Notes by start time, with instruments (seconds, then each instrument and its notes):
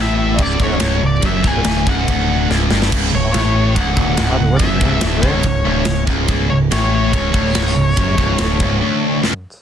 Already playing: picked electric bass A1, distorted electric guitar A2
0.01 lead electric guitar E5
0.38 picked electric bass C#1, distorted electric guitar C#2, kick, ride bell
0.42 lead electric guitar D5
0.59 picked electric bass D1, distorted electric guitar D2, lead electric guitar C#5, kick
0.80 picked electric bass C#1, distorted electric guitar C#2, snare, ride bell
1.01 picked electric bass C#1, distorted electric guitar C#2
1.06 lead electric guitar D5
1.21 picked electric bass F#1, distorted electric guitar F#2, kick, ride bell
1.26 lead electric guitar E5
1.42 picked electric bass C#1, distorted electric guitar C#2, kick
1.47 lead electric guitar G#5
1.64 picked electric bass D1, distorted electric guitar D2, snare, ride bell
1.85 picked electric bass C#1, distorted electric guitar C#2, lead electric guitar F#5, kick
2.06 picked electric bass D1, distorted electric guitar D2, kick, ride bell
2.49 picked electric bass C#1, distorted electric guitar C#2, snare
2.70 picked electric bass G1, distorted electric guitar G2, snare
2.82 snare
2.91 picked electric bass C#1, distorted electric guitar C#2, kick, ride bell, crash
3.12 picked electric bass C#1, distorted electric guitar C#2, lead electric guitar C#5
3.33 picked electric bass A1, distorted electric guitar A2, lead electric guitar C#5, snare, ride bell
3.75 picked electric bass C#1, distorted electric guitar C#2, lead electric guitar F#5, kick, ride bell
3.96 picked electric bass D1, distorted electric guitar D2, kick
4.17 picked electric bass C#1, distorted electric guitar C#2, snare, ride bell
4.37 picked electric bass C#1, distorted electric guitar C#2
4.42 distorted electric guitar C#2
4.57 picked electric bass F#1, distorted electric guitar F#2, lead electric guitar E5, kick, ride bell
4.80 picked electric bass C#1, distorted electric guitar C#2, kick
5.01 picked electric bass D1, distorted electric guitar D2, snare, ride bell
5.22 picked electric bass C#1, distorted electric guitar C#2, lead electric guitar C#5, kick
5.43 picked electric bass C#1, distorted electric guitar C#2, kick, ride bell
5.64 picked electric bass D1, distorted electric guitar D2
5.85 picked electric bass C#1, distorted electric guitar C#2, snare, ride bell
6.07 picked electric bass C#1, distorted electric guitar C#2, kick
6.28 picked electric bass C#1, distorted electric guitar C#2, kick, ride bell
6.50 picked electric bass C#1, distorted electric guitar C#2, lead electric guitar C#5
6.71 picked electric bass A1, distorted electric guitar A2, lead electric guitar C#5, snare, ride bell
6.95 lead electric guitar C#5
7.13 picked electric bass C#1, distorted electric guitar C#2, kick, ride bell
7.34 picked electric bass D1, distorted electric guitar D2, kick
7.54 picked electric bass C#1, distorted electric guitar C#2, snare, ride bell
7.76 picked electric bass C#1, distorted electric guitar C#2
7.97 picked electric bass F#1, distorted electric guitar F#2, kick, ride bell
8.18 picked electric bass C#1, distorted electric guitar C#2, kick
8.38 picked electric bass D1, distorted electric guitar D2, snare, ride bell
8.60 picked electric bass C#1, distorted electric guitar C#2, kick
8.80 distorted electric guitar D2
9.23 distorted electric guitar C#2, snare